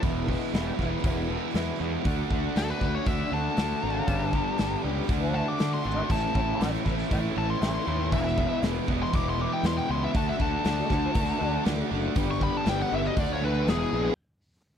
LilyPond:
<<
  \new Staff \with { instrumentName = "Lead electric guitar" } { \time 4/4 \key d \lydian \tempo 4 = 119 r1 | r4 a'16 b'8 cis''16 e''8 a''4.~ | a''4. r4 a''16 d'''8 c'''16 c'''8 | a''4 r4. a''16 c'''8 c'''16 c'''8 |
e''4 r8. c'''16 d'''16 c'''16 d'''16 g''16 c'''16 g''16 c'''16 e''16 | a''16 e''16 a''8 a''2 r4 | r16 cis'''16 b''16 a''16 g''16 fis''16 e''16 dis''16 d''16 cis''16 b'8 gis'4 | }
  \new Staff \with { instrumentName = "Tonewheel organ" } { \time 4/4 \key d \lydian <e' gis' b' e''>1 | <d' fis' a' d''>1 | <d' g' b' d''>2 <d' fis' a' d''>2 | <cis' e' a' cis''>1 |
<b e' gis' b'>1 | <d' fis' a' d''>1 | <d' g' b' d''>2 <d' fis' a' d''>4 <b e' gis' b'>4 | }
  \new Staff \with { instrumentName = "Overdriven electric guitar" } { \time 4/4 \key d \lydian <e, b, e gis b e'>8 <e, b, e gis b e'>8 <e, b, e gis b e'>8 <e, b, e gis b e'>8 <e, b, e gis b e'>8 <e, b, e gis b e'>8 <e, b, e gis b e'>8 <e, b, e gis b e'>8 | <d a d' fis'>8 <d a d' fis'>8 <d a d' fis'>8 <d a d' fis'>8 <d a d' fis'>8 <d a d' fis'>8 <d a d' fis'>8 <d a d' fis'>8 | <g, d g b d' g'>8 <g, d g b d' g'>8 <g, d g b d' g'>8 <g, d g b d' g'>8 <d a d' fis'>8 <d a d' fis'>8 <d a d' fis'>8 <d a d' fis'>8 | <a, e a cis' e'>8 <a, e a cis' e'>8 <a, e a cis' e'>8 <a, e a cis' e'>8 <a, e a cis' e'>8 <a, e a cis' e'>8 <a, e a cis' e'>8 <a, e a cis' e'>8 |
<e, b, e gis b e'>8 <e, b, e gis b e'>8 <e, b, e gis b e'>8 <e, b, e gis b e'>8 <e, b, e gis b e'>8 <e, b, e gis b e'>8 <e, b, e gis b e'>8 <e, b, e gis b e'>8 | <d a d' fis'>8 <d a d' fis'>8 <d a d' fis'>8 <d a d' fis'>8 <d a d' fis'>8 <d a d' fis'>8 <d a d' fis'>8 <d a d' fis'>8 | <g, d g b d' g'>8 <g, d g b d' g'>8 <g, d g b d' g'>8 <g, d g b d' g'>8 <d a d' fis'>8 <d a d' fis'>8 <e, b, e gis b gis'>8 <e, b, e gis b gis'>8 | }
  \new Staff \with { instrumentName = "Overdriven electric guitar" } { \clef bass \time 4/4 \key d \lydian <e, b, e>8 <e, b, e>8 <e, b, e>8 <e, b, e>8 <e, b, e>8 <e, b, e>8 <e, b, e>8 <e, b, e>8 | <d a d'>8 <d a d'>8 <d a d'>8 <d a d'>8 <d a d'>8 <d a d'>8 <d a d'>8 <d a d'>8 | <g, d g>8 <g, d g>8 <g, d g>8 <g, d g>8 <d a d'>8 <d a d'>8 <d a d'>8 <d a d'>8 | <a, e a>8 <a, e a>8 <a, e a>8 <a, e a>8 <a, e a>8 <a, e a>8 <a, e a>8 <a, e a>8 |
<e, b, e>8 <e, b, e>8 <e, b, e>8 <e, b, e>8 <e, b, e>8 <e, b, e>8 <e, b, e>8 <e, b, e>8 | <d a d'>8 <d a d'>8 <d a d'>8 <d a d'>8 <d a d'>8 <d a d'>8 <d a d'>8 <d a d'>8 | <g, d g>8 <g, d g>8 <g, d g>8 <g, d g>8 <d a d'>8 <d a d'>8 <e, b, e>8 <e, b, e>8 | }
  \new Staff \with { instrumentName = "Fingered electric bass" } { \clef bass \time 4/4 \key d \lydian e,,4 e,,8 e,,8 e,,4 e,8 e,8 | d,8 d,8 d,8 d,8 d,8 d,8 d,8 gis,,8 | g,,4 g,,8 cis,8 d,4 d8 gis,,8 | a,,8 a,,8 a,,8 a,,8 a,,8 a,,8 a,,8 dis,8 |
e,,4 e,,8 e,,8 e,,4 e,8 cis,8 | d,8 d,8 d,8 d,8 d,8 d,8 d,8 fis,,8 | g,,4 g,,8 g,,8 d,4 e,,8 bes,,8 | }
  \new DrumStaff \with { instrumentName = "Drums" } \drummode { \time 4/4 <hho bd>8 bd8 <hho sn>8 <bd sn>8 <hho bd>4 <hho sn>4 | <hho bd>8 bd8 <hho sn>8 bd8 <hho bd>4 <hho sn>4 | <hho bd>8 bd8 <hho sn>4 <hho bd>4 <hho sn>4 | <hho bd>8 bd8 <hho sn>8 <bd sn>8 <hho bd>4 <hho sn>4 |
<hho bd>8 bd8 <hho sn>8 bd8 <hho bd>4 <hho sn>4 | <hho bd>8 bd8 <hho sn>8 <bd sn>8 <hho bd>4 <hho sn>4 | <hho bd>8 bd8 <hho sn>4 <hho bd>4 <hho sn>4 | }
>>